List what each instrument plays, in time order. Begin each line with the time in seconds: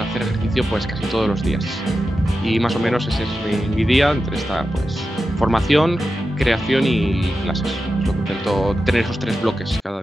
Already playing: picked electric bass A1, tonewheel organ C#4 E4 A4 C#5
0.00 overdriven electric guitar A2 E3 A3
0.20 overdriven electric guitar A2 E3, snare, closed hi-hat
0.31 picked electric bass A1, kick, snare
0.40 picked electric bass C#2, overdriven electric guitar A2 E3, kick
0.52 picked electric bass A1, kick
0.61 picked electric bass C2, overdriven electric guitar C3 E3 G3 C4, tonewheel organ C4 E4 C5, kick, closed hi-hat
0.65 tonewheel organ G4
0.72 snare
0.82 overdriven electric guitar C3 E3 G3
1.00 overdriven electric guitar C3 E3 G3 C4, snare, closed hi-hat
1.05 overdriven electric guitar G3
1.23 overdriven electric guitar C3 E3 G3
1.43 picked electric bass G2, overdriven electric guitar C3 E3 G3, kick, closed hi-hat
1.64 overdriven electric guitar C3 E3 G3 C4
1.85 overdriven electric guitar C3 E3 G3, snare, closed hi-hat
1.96 picked electric bass C3, kick
2.05 picked electric bass C2, overdriven electric guitar C3 E3 G3, kick
2.18 picked electric bass A1, kick
2.28 picked electric bass G1, overdriven electric guitar G2 D3 G3, tonewheel organ B3 D4 G4 B4, kick, closed hi-hat
2.49 overdriven electric guitar G2 D3
2.69 overdriven electric guitar G2 D3 G3, snare, closed hi-hat
2.89 overdriven electric guitar G2 D3
3.10 picked electric bass A1, overdriven electric guitar A2 E3 A3, tonewheel organ C#4 E4 A4 C#5, kick, closed hi-hat
3.31 overdriven electric guitar A2 E3 A3
3.51 overdriven electric guitar A2 E3, snare, closed hi-hat
3.63 picked electric bass A1, kick
3.72 picked electric bass C#2, overdriven electric guitar A2 E3, kick
3.83 picked electric bass A1, kick
3.91 picked electric bass C2, overdriven electric guitar C3 E3 G3 C4, tonewheel organ C4 E4 G4 C5, kick, closed hi-hat
4.12 overdriven electric guitar C3 E3 G3
4.33 overdriven electric guitar C3 E3 G3 C4, snare, closed hi-hat
4.54 overdriven electric guitar C3 E3 G3
4.75 picked electric bass G2, overdriven electric guitar C3 E3 G3, kick, closed hi-hat
4.96 overdriven electric guitar C3 E3 G3 C4
5.17 overdriven electric guitar C3 E3 G3, snare, closed hi-hat
5.28 picked electric bass C3, kick, snare
5.37 picked electric bass C2, overdriven electric guitar C3 E3 G3, kick
5.48 picked electric bass C2
5.56 picked electric bass G1, overdriven electric guitar G2 D3 G3, tonewheel organ B3 D4 G4 B4, kick, closed hi-hat
5.79 overdriven electric guitar G2 D3
6.00 overdriven electric guitar G2 D3 G3, snare, closed hi-hat
6.18 overdriven electric guitar G2 D3
6.40 picked electric bass A1, overdriven electric guitar A2 E3 A3, tonewheel organ C#4 E4 A4 C#5, kick, closed hi-hat
6.60 overdriven electric guitar A2 E3 A3
6.82 overdriven electric guitar A2 E3, snare, closed hi-hat
6.92 picked electric bass A1, kick
7.02 picked electric bass C#2, overdriven electric guitar A2 E3, kick
7.12 picked electric bass A1, kick
7.22 picked electric bass C2, overdriven electric guitar C3 E3 G3 C4, tonewheel organ C4 E4 G4 C5, kick, closed hi-hat
7.34 snare
7.44 overdriven electric guitar C3 E3 G3
7.64 overdriven electric guitar C3 E3 G3 C4, snare, closed hi-hat
7.85 overdriven electric guitar C3 E3 G3
8.05 picked electric bass G2, overdriven electric guitar C3 E3 G3, kick, closed hi-hat
8.26 overdriven electric guitar C3 E3 G3 C4
8.46 overdriven electric guitar C3 E3 G3, snare, closed hi-hat
8.57 picked electric bass C3, kick, snare
8.67 picked electric bass C2, overdriven electric guitar C3 E3 G3, kick
8.78 picked electric bass C2, kick
8.87 picked electric bass G1, overdriven electric guitar G2 D3 G3, tonewheel organ B3 D4 G4 B4, kick, closed hi-hat
8.98 snare
9.08 overdriven electric guitar G2 D3
9.29 overdriven electric guitar G2 D3 G3, snare, closed hi-hat
9.50 overdriven electric guitar G2 D3
9.69 picked electric bass A1, overdriven electric guitar A2 E3 A3, tonewheel organ C#4 E4 A4 C#5, kick, closed hi-hat